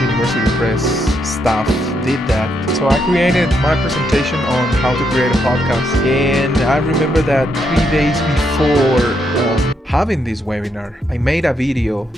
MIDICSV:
0, 0, Header, 1, 6, 480
1, 0, Start_track
1, 0, Tempo, 607903
1, 845, Time_signature, 4, 2, 24, 8
1, 7681, End_track
2, 0, Start_track
2, 0, Title_t, "Electric slide guitar"
2, 0, Program_c, 0, 29
2, 69, Note_on_c, 0, 70, 91
2, 211, Note_off_c, 0, 70, 0
2, 228, Note_on_c, 0, 67, 85
2, 839, Note_off_c, 0, 67, 0
2, 2309, Note_on_c, 0, 82, 101
2, 2456, Note_off_c, 0, 82, 0
2, 2472, Note_on_c, 0, 77, 83
2, 2617, Note_off_c, 0, 77, 0
2, 2630, Note_on_c, 0, 74, 104
2, 2777, Note_off_c, 0, 74, 0
2, 2779, Note_on_c, 0, 79, 96
2, 2931, Note_off_c, 0, 79, 0
2, 2938, Note_on_c, 0, 74, 96
2, 3091, Note_off_c, 0, 74, 0
2, 3101, Note_on_c, 0, 72, 92
2, 3253, Note_off_c, 0, 72, 0
2, 3257, Note_on_c, 0, 74, 79
2, 3410, Note_off_c, 0, 74, 0
2, 3419, Note_on_c, 0, 73, 98
2, 3572, Note_off_c, 0, 73, 0
2, 3589, Note_on_c, 0, 72, 83
2, 3737, Note_off_c, 0, 72, 0
2, 3748, Note_on_c, 0, 70, 95
2, 3896, Note_off_c, 0, 70, 0
2, 3903, Note_on_c, 0, 72, 89
2, 4054, Note_off_c, 0, 72, 0
2, 4060, Note_on_c, 0, 70, 92
2, 4212, Note_off_c, 0, 70, 0
2, 4224, Note_on_c, 0, 67, 85
2, 4374, Note_off_c, 0, 67, 0
2, 4384, Note_on_c, 0, 70, 93
2, 4534, Note_off_c, 0, 70, 0
2, 4538, Note_on_c, 0, 67, 103
2, 5465, Note_off_c, 0, 67, 0
2, 5977, Note_on_c, 0, 74, 90
2, 5981, Note_on_c, 0, 77, 92
2, 6126, Note_off_c, 0, 74, 0
2, 6130, Note_off_c, 0, 77, 0
2, 6135, Note_on_c, 0, 74, 86
2, 6142, Note_on_c, 0, 77, 91
2, 6281, Note_off_c, 0, 74, 0
2, 6291, Note_off_c, 0, 77, 0
2, 6303, Note_on_c, 0, 74, 87
2, 6306, Note_on_c, 0, 77, 97
2, 6444, Note_off_c, 0, 74, 0
2, 6452, Note_off_c, 0, 77, 0
2, 6461, Note_on_c, 0, 70, 69
2, 6467, Note_on_c, 0, 74, 82
2, 6603, Note_off_c, 0, 70, 0
2, 6612, Note_off_c, 0, 74, 0
2, 6616, Note_on_c, 0, 69, 87
2, 6622, Note_on_c, 0, 74, 90
2, 6760, Note_off_c, 0, 69, 0
2, 6769, Note_off_c, 0, 74, 0
2, 6775, Note_on_c, 0, 69, 77
2, 6779, Note_on_c, 0, 74, 103
2, 6919, Note_off_c, 0, 69, 0
2, 6927, Note_off_c, 0, 74, 0
2, 6938, Note_on_c, 0, 69, 81
2, 6941, Note_on_c, 0, 72, 90
2, 7080, Note_off_c, 0, 69, 0
2, 7088, Note_off_c, 0, 72, 0
2, 7091, Note_on_c, 0, 69, 72
2, 7098, Note_on_c, 0, 72, 78
2, 7236, Note_off_c, 0, 69, 0
2, 7246, Note_off_c, 0, 72, 0
2, 7257, Note_on_c, 0, 69, 91
2, 7264, Note_on_c, 0, 72, 97
2, 7399, Note_off_c, 0, 69, 0
2, 7408, Note_off_c, 0, 72, 0
2, 7416, Note_on_c, 0, 69, 89
2, 7681, Note_off_c, 0, 69, 0
2, 7681, End_track
3, 0, Start_track
3, 0, Title_t, "Grand piano"
3, 0, Program_c, 1, 0
3, 655, Note_on_c, 1, 57, 71
3, 655, Note_on_c, 1, 60, 67
3, 657, Note_on_c, 1, 62, 68
3, 662, Note_on_c, 1, 64, 65
3, 665, Note_on_c, 1, 66, 83
3, 821, Note_off_c, 1, 57, 0
3, 821, Note_off_c, 1, 60, 0
3, 822, Note_off_c, 1, 62, 0
3, 824, Note_off_c, 1, 64, 0
3, 826, Note_off_c, 1, 66, 0
3, 1312, Note_on_c, 1, 57, 69
3, 1312, Note_on_c, 1, 60, 66
3, 1317, Note_on_c, 1, 62, 68
3, 1321, Note_on_c, 1, 64, 68
3, 1324, Note_on_c, 1, 66, 75
3, 1593, Note_off_c, 1, 60, 0
3, 1594, Note_off_c, 1, 57, 0
3, 1596, Note_off_c, 1, 62, 0
3, 1598, Note_off_c, 1, 64, 0
3, 1599, Note_off_c, 1, 66, 0
3, 2107, Note_on_c, 1, 57, 74
3, 2110, Note_on_c, 1, 60, 63
3, 2112, Note_on_c, 1, 62, 68
3, 2114, Note_on_c, 1, 64, 58
3, 2117, Note_on_c, 1, 66, 73
3, 2270, Note_off_c, 1, 57, 0
3, 2271, Note_off_c, 1, 60, 0
3, 2272, Note_off_c, 1, 62, 0
3, 2273, Note_off_c, 1, 64, 0
3, 2275, Note_off_c, 1, 66, 0
3, 4676, Note_on_c, 1, 57, 62
3, 4683, Note_on_c, 1, 59, 61
3, 4685, Note_on_c, 1, 62, 57
3, 4685, Note_on_c, 1, 65, 59
3, 4690, Note_on_c, 1, 67, 78
3, 4957, Note_off_c, 1, 57, 0
3, 4961, Note_off_c, 1, 59, 0
3, 4962, Note_off_c, 1, 62, 0
3, 4962, Note_off_c, 1, 65, 0
3, 4964, Note_off_c, 1, 67, 0
3, 5468, Note_on_c, 1, 57, 82
3, 5468, Note_on_c, 1, 59, 65
3, 5470, Note_on_c, 1, 62, 72
3, 5472, Note_on_c, 1, 65, 73
3, 5478, Note_on_c, 1, 67, 82
3, 5630, Note_off_c, 1, 57, 0
3, 5630, Note_off_c, 1, 59, 0
3, 5631, Note_off_c, 1, 62, 0
3, 5632, Note_off_c, 1, 65, 0
3, 5635, Note_off_c, 1, 67, 0
3, 6901, Note_on_c, 1, 57, 64
3, 6903, Note_on_c, 1, 60, 62
3, 6903, Note_on_c, 1, 62, 59
3, 6908, Note_on_c, 1, 64, 63
3, 6910, Note_on_c, 1, 66, 76
3, 7063, Note_off_c, 1, 57, 0
3, 7064, Note_off_c, 1, 60, 0
3, 7064, Note_off_c, 1, 62, 0
3, 7067, Note_off_c, 1, 64, 0
3, 7068, Note_off_c, 1, 66, 0
3, 7375, Note_on_c, 1, 57, 87
3, 7377, Note_on_c, 1, 60, 75
3, 7380, Note_on_c, 1, 62, 68
3, 7382, Note_on_c, 1, 64, 77
3, 7388, Note_on_c, 1, 66, 87
3, 7538, Note_off_c, 1, 57, 0
3, 7540, Note_off_c, 1, 60, 0
3, 7541, Note_off_c, 1, 62, 0
3, 7542, Note_off_c, 1, 64, 0
3, 7545, Note_off_c, 1, 66, 0
3, 7681, End_track
4, 0, Start_track
4, 0, Title_t, "Overdriven electric guitar"
4, 0, Program_c, 2, 29
4, 0, Note_on_c, 2, 43, 78
4, 0, Note_on_c, 2, 50, 92
4, 150, Note_off_c, 2, 43, 0
4, 152, Note_off_c, 2, 50, 0
4, 177, Note_on_c, 2, 43, 68
4, 181, Note_on_c, 2, 50, 72
4, 341, Note_off_c, 2, 43, 0
4, 343, Note_off_c, 2, 50, 0
4, 355, Note_on_c, 2, 43, 72
4, 360, Note_on_c, 2, 52, 84
4, 633, Note_off_c, 2, 43, 0
4, 635, Note_off_c, 2, 52, 0
4, 661, Note_on_c, 2, 43, 65
4, 664, Note_on_c, 2, 52, 82
4, 824, Note_off_c, 2, 43, 0
4, 826, Note_off_c, 2, 52, 0
4, 839, Note_on_c, 2, 50, 78
4, 842, Note_on_c, 2, 57, 82
4, 1116, Note_off_c, 2, 50, 0
4, 1117, Note_off_c, 2, 57, 0
4, 1150, Note_on_c, 2, 50, 78
4, 1155, Note_on_c, 2, 57, 79
4, 1309, Note_off_c, 2, 50, 0
4, 1312, Note_off_c, 2, 57, 0
4, 1329, Note_on_c, 2, 50, 75
4, 1332, Note_on_c, 2, 59, 85
4, 1602, Note_off_c, 2, 50, 0
4, 1604, Note_off_c, 2, 59, 0
4, 1633, Note_on_c, 2, 50, 60
4, 1637, Note_on_c, 2, 59, 75
4, 1792, Note_off_c, 2, 50, 0
4, 1794, Note_off_c, 2, 59, 0
4, 1806, Note_on_c, 2, 50, 81
4, 1810, Note_on_c, 2, 57, 93
4, 2082, Note_off_c, 2, 50, 0
4, 2083, Note_off_c, 2, 57, 0
4, 2114, Note_on_c, 2, 50, 67
4, 2116, Note_on_c, 2, 57, 85
4, 2273, Note_off_c, 2, 50, 0
4, 2274, Note_off_c, 2, 57, 0
4, 2290, Note_on_c, 2, 50, 81
4, 2294, Note_on_c, 2, 59, 83
4, 2564, Note_off_c, 2, 50, 0
4, 2566, Note_off_c, 2, 59, 0
4, 2598, Note_on_c, 2, 50, 75
4, 2599, Note_on_c, 2, 59, 80
4, 2756, Note_off_c, 2, 50, 0
4, 2757, Note_off_c, 2, 59, 0
4, 2774, Note_on_c, 2, 48, 86
4, 2777, Note_on_c, 2, 55, 87
4, 3046, Note_off_c, 2, 48, 0
4, 3048, Note_off_c, 2, 55, 0
4, 3073, Note_on_c, 2, 48, 69
4, 3077, Note_on_c, 2, 55, 73
4, 3234, Note_off_c, 2, 48, 0
4, 3236, Note_off_c, 2, 55, 0
4, 3253, Note_on_c, 2, 48, 79
4, 3255, Note_on_c, 2, 57, 99
4, 3526, Note_off_c, 2, 48, 0
4, 3528, Note_off_c, 2, 57, 0
4, 3554, Note_on_c, 2, 48, 64
4, 3558, Note_on_c, 2, 57, 67
4, 3715, Note_off_c, 2, 48, 0
4, 3716, Note_off_c, 2, 57, 0
4, 3734, Note_on_c, 2, 48, 77
4, 3736, Note_on_c, 2, 55, 100
4, 4007, Note_off_c, 2, 48, 0
4, 4008, Note_off_c, 2, 55, 0
4, 4033, Note_on_c, 2, 48, 68
4, 4038, Note_on_c, 2, 55, 85
4, 4194, Note_off_c, 2, 48, 0
4, 4196, Note_off_c, 2, 55, 0
4, 4209, Note_on_c, 2, 48, 74
4, 4216, Note_on_c, 2, 57, 76
4, 4484, Note_off_c, 2, 48, 0
4, 4487, Note_off_c, 2, 57, 0
4, 4514, Note_on_c, 2, 48, 71
4, 4518, Note_on_c, 2, 57, 84
4, 4674, Note_off_c, 2, 48, 0
4, 4676, Note_off_c, 2, 57, 0
4, 4690, Note_on_c, 2, 43, 77
4, 4694, Note_on_c, 2, 50, 102
4, 4964, Note_off_c, 2, 43, 0
4, 4966, Note_off_c, 2, 50, 0
4, 4993, Note_on_c, 2, 43, 74
4, 4997, Note_on_c, 2, 50, 83
4, 5153, Note_off_c, 2, 43, 0
4, 5155, Note_off_c, 2, 50, 0
4, 5170, Note_on_c, 2, 43, 86
4, 5173, Note_on_c, 2, 52, 96
4, 5444, Note_off_c, 2, 43, 0
4, 5445, Note_off_c, 2, 52, 0
4, 5468, Note_on_c, 2, 43, 73
4, 5471, Note_on_c, 2, 52, 73
4, 5630, Note_off_c, 2, 43, 0
4, 5632, Note_off_c, 2, 52, 0
4, 5644, Note_on_c, 2, 43, 81
4, 5647, Note_on_c, 2, 50, 107
4, 5920, Note_off_c, 2, 43, 0
4, 5921, Note_off_c, 2, 50, 0
4, 5947, Note_on_c, 2, 43, 73
4, 5952, Note_on_c, 2, 50, 90
4, 6109, Note_off_c, 2, 43, 0
4, 6111, Note_off_c, 2, 50, 0
4, 6127, Note_on_c, 2, 43, 84
4, 6131, Note_on_c, 2, 52, 82
4, 6400, Note_off_c, 2, 43, 0
4, 6402, Note_off_c, 2, 52, 0
4, 6427, Note_on_c, 2, 43, 72
4, 6432, Note_on_c, 2, 52, 86
4, 6588, Note_off_c, 2, 43, 0
4, 6590, Note_off_c, 2, 52, 0
4, 6604, Note_on_c, 2, 50, 89
4, 6606, Note_on_c, 2, 57, 98
4, 6877, Note_off_c, 2, 50, 0
4, 6878, Note_off_c, 2, 57, 0
4, 6901, Note_on_c, 2, 50, 78
4, 6905, Note_on_c, 2, 57, 91
4, 7063, Note_off_c, 2, 50, 0
4, 7065, Note_off_c, 2, 57, 0
4, 7080, Note_on_c, 2, 50, 87
4, 7084, Note_on_c, 2, 59, 92
4, 7353, Note_off_c, 2, 50, 0
4, 7355, Note_off_c, 2, 59, 0
4, 7383, Note_on_c, 2, 50, 66
4, 7386, Note_on_c, 2, 59, 81
4, 7542, Note_off_c, 2, 50, 0
4, 7544, Note_off_c, 2, 59, 0
4, 7555, Note_on_c, 2, 50, 90
4, 7559, Note_on_c, 2, 57, 98
4, 7681, Note_off_c, 2, 50, 0
4, 7681, Note_off_c, 2, 57, 0
4, 7681, End_track
5, 0, Start_track
5, 0, Title_t, "Upright bass"
5, 0, Program_c, 3, 32
5, 0, Note_on_c, 3, 29, 89
5, 214, Note_off_c, 3, 29, 0
5, 362, Note_on_c, 3, 35, 96
5, 697, Note_off_c, 3, 35, 0
5, 843, Note_on_c, 3, 38, 106
5, 1179, Note_off_c, 3, 38, 0
5, 1328, Note_on_c, 3, 42, 73
5, 1663, Note_off_c, 3, 42, 0
5, 1810, Note_on_c, 3, 42, 86
5, 2145, Note_off_c, 3, 42, 0
5, 2292, Note_on_c, 3, 38, 90
5, 2503, Note_off_c, 3, 38, 0
5, 2596, Note_on_c, 3, 35, 85
5, 2719, Note_off_c, 3, 35, 0
5, 2773, Note_on_c, 3, 36, 102
5, 2984, Note_off_c, 3, 36, 0
5, 3078, Note_on_c, 3, 43, 79
5, 3200, Note_off_c, 3, 43, 0
5, 3254, Note_on_c, 3, 40, 75
5, 3588, Note_off_c, 3, 40, 0
5, 3732, Note_on_c, 3, 34, 86
5, 4067, Note_off_c, 3, 34, 0
5, 4211, Note_on_c, 3, 29, 94
5, 4545, Note_off_c, 3, 29, 0
5, 4692, Note_on_c, 3, 31, 98
5, 5026, Note_off_c, 3, 31, 0
5, 5171, Note_on_c, 3, 35, 74
5, 5504, Note_off_c, 3, 35, 0
5, 5650, Note_on_c, 3, 35, 83
5, 5983, Note_off_c, 3, 35, 0
5, 6128, Note_on_c, 3, 31, 96
5, 6338, Note_off_c, 3, 31, 0
5, 6430, Note_on_c, 3, 40, 87
5, 6553, Note_off_c, 3, 40, 0
5, 6609, Note_on_c, 3, 38, 99
5, 6818, Note_off_c, 3, 38, 0
5, 6905, Note_on_c, 3, 45, 83
5, 7029, Note_off_c, 3, 45, 0
5, 7087, Note_on_c, 3, 42, 81
5, 7418, Note_off_c, 3, 42, 0
5, 7565, Note_on_c, 3, 36, 87
5, 7681, Note_off_c, 3, 36, 0
5, 7681, End_track
6, 0, Start_track
6, 0, Title_t, "Drums"
6, 188, Note_on_c, 9, 42, 53
6, 196, Note_on_c, 9, 38, 33
6, 267, Note_off_c, 9, 42, 0
6, 275, Note_off_c, 9, 38, 0
6, 361, Note_on_c, 9, 42, 70
6, 362, Note_on_c, 9, 36, 77
6, 369, Note_on_c, 9, 38, 92
6, 439, Note_off_c, 9, 42, 0
6, 441, Note_off_c, 9, 36, 0
6, 448, Note_off_c, 9, 38, 0
6, 667, Note_on_c, 9, 42, 61
6, 676, Note_on_c, 9, 38, 34
6, 746, Note_off_c, 9, 42, 0
6, 755, Note_off_c, 9, 38, 0
6, 843, Note_on_c, 9, 42, 79
6, 845, Note_on_c, 9, 36, 80
6, 852, Note_on_c, 9, 38, 31
6, 922, Note_off_c, 9, 42, 0
6, 924, Note_off_c, 9, 36, 0
6, 931, Note_off_c, 9, 38, 0
6, 1151, Note_on_c, 9, 42, 57
6, 1160, Note_on_c, 9, 38, 33
6, 1230, Note_off_c, 9, 42, 0
6, 1238, Note_off_c, 9, 38, 0
6, 1328, Note_on_c, 9, 36, 86
6, 1329, Note_on_c, 9, 42, 83
6, 1337, Note_on_c, 9, 38, 108
6, 1407, Note_off_c, 9, 36, 0
6, 1408, Note_off_c, 9, 42, 0
6, 1416, Note_off_c, 9, 38, 0
6, 1632, Note_on_c, 9, 42, 58
6, 1641, Note_on_c, 9, 38, 32
6, 1711, Note_off_c, 9, 42, 0
6, 1720, Note_off_c, 9, 38, 0
6, 1805, Note_on_c, 9, 42, 85
6, 1809, Note_on_c, 9, 36, 81
6, 1814, Note_on_c, 9, 38, 30
6, 1884, Note_off_c, 9, 42, 0
6, 1888, Note_off_c, 9, 36, 0
6, 1893, Note_off_c, 9, 38, 0
6, 2112, Note_on_c, 9, 42, 65
6, 2121, Note_on_c, 9, 38, 31
6, 2191, Note_off_c, 9, 42, 0
6, 2200, Note_off_c, 9, 38, 0
6, 2291, Note_on_c, 9, 36, 79
6, 2292, Note_on_c, 9, 42, 74
6, 2301, Note_on_c, 9, 38, 107
6, 2370, Note_off_c, 9, 36, 0
6, 2371, Note_off_c, 9, 42, 0
6, 2380, Note_off_c, 9, 38, 0
6, 2597, Note_on_c, 9, 42, 65
6, 2605, Note_on_c, 9, 38, 34
6, 2676, Note_off_c, 9, 42, 0
6, 2684, Note_off_c, 9, 38, 0
6, 2768, Note_on_c, 9, 42, 83
6, 2771, Note_on_c, 9, 36, 80
6, 2847, Note_off_c, 9, 42, 0
6, 2850, Note_off_c, 9, 36, 0
6, 3073, Note_on_c, 9, 42, 61
6, 3082, Note_on_c, 9, 38, 33
6, 3152, Note_off_c, 9, 42, 0
6, 3161, Note_off_c, 9, 38, 0
6, 3251, Note_on_c, 9, 42, 81
6, 3253, Note_on_c, 9, 36, 88
6, 3260, Note_on_c, 9, 38, 103
6, 3330, Note_off_c, 9, 42, 0
6, 3332, Note_off_c, 9, 36, 0
6, 3339, Note_off_c, 9, 38, 0
6, 3555, Note_on_c, 9, 42, 55
6, 3564, Note_on_c, 9, 38, 32
6, 3634, Note_off_c, 9, 42, 0
6, 3643, Note_off_c, 9, 38, 0
6, 3726, Note_on_c, 9, 42, 78
6, 3731, Note_on_c, 9, 36, 78
6, 3805, Note_off_c, 9, 42, 0
6, 3810, Note_off_c, 9, 36, 0
6, 4032, Note_on_c, 9, 42, 54
6, 4040, Note_on_c, 9, 38, 30
6, 4111, Note_off_c, 9, 42, 0
6, 4119, Note_off_c, 9, 38, 0
6, 4210, Note_on_c, 9, 42, 78
6, 4211, Note_on_c, 9, 36, 75
6, 4218, Note_on_c, 9, 38, 103
6, 4289, Note_off_c, 9, 42, 0
6, 4290, Note_off_c, 9, 36, 0
6, 4297, Note_off_c, 9, 38, 0
6, 4516, Note_on_c, 9, 42, 60
6, 4524, Note_on_c, 9, 38, 31
6, 4595, Note_off_c, 9, 42, 0
6, 4603, Note_off_c, 9, 38, 0
6, 4692, Note_on_c, 9, 36, 83
6, 4695, Note_on_c, 9, 42, 76
6, 4771, Note_off_c, 9, 36, 0
6, 4774, Note_off_c, 9, 42, 0
6, 5000, Note_on_c, 9, 42, 63
6, 5008, Note_on_c, 9, 38, 35
6, 5079, Note_off_c, 9, 42, 0
6, 5087, Note_off_c, 9, 38, 0
6, 5171, Note_on_c, 9, 36, 83
6, 5172, Note_on_c, 9, 42, 84
6, 5181, Note_on_c, 9, 38, 105
6, 5250, Note_off_c, 9, 36, 0
6, 5251, Note_off_c, 9, 42, 0
6, 5260, Note_off_c, 9, 38, 0
6, 5474, Note_on_c, 9, 42, 55
6, 5483, Note_on_c, 9, 38, 33
6, 5553, Note_off_c, 9, 42, 0
6, 5562, Note_off_c, 9, 38, 0
6, 5650, Note_on_c, 9, 36, 85
6, 5650, Note_on_c, 9, 42, 85
6, 5729, Note_off_c, 9, 36, 0
6, 5729, Note_off_c, 9, 42, 0
6, 5957, Note_on_c, 9, 42, 58
6, 5966, Note_on_c, 9, 38, 34
6, 6036, Note_off_c, 9, 42, 0
6, 6045, Note_off_c, 9, 38, 0
6, 6128, Note_on_c, 9, 42, 87
6, 6129, Note_on_c, 9, 36, 81
6, 6137, Note_on_c, 9, 38, 113
6, 6207, Note_off_c, 9, 42, 0
6, 6208, Note_off_c, 9, 36, 0
6, 6216, Note_off_c, 9, 38, 0
6, 6427, Note_on_c, 9, 42, 69
6, 6436, Note_on_c, 9, 38, 31
6, 6506, Note_off_c, 9, 42, 0
6, 6515, Note_off_c, 9, 38, 0
6, 6607, Note_on_c, 9, 36, 81
6, 6607, Note_on_c, 9, 42, 80
6, 6615, Note_on_c, 9, 38, 31
6, 6686, Note_off_c, 9, 36, 0
6, 6686, Note_off_c, 9, 42, 0
6, 6694, Note_off_c, 9, 38, 0
6, 6908, Note_on_c, 9, 42, 61
6, 6917, Note_on_c, 9, 38, 38
6, 6987, Note_off_c, 9, 42, 0
6, 6996, Note_off_c, 9, 38, 0
6, 7084, Note_on_c, 9, 42, 91
6, 7086, Note_on_c, 9, 36, 82
6, 7093, Note_on_c, 9, 38, 102
6, 7163, Note_off_c, 9, 42, 0
6, 7165, Note_off_c, 9, 36, 0
6, 7172, Note_off_c, 9, 38, 0
6, 7386, Note_on_c, 9, 42, 55
6, 7395, Note_on_c, 9, 38, 33
6, 7465, Note_off_c, 9, 42, 0
6, 7474, Note_off_c, 9, 38, 0
6, 7564, Note_on_c, 9, 36, 86
6, 7565, Note_on_c, 9, 42, 83
6, 7643, Note_off_c, 9, 36, 0
6, 7644, Note_off_c, 9, 42, 0
6, 7681, End_track
0, 0, End_of_file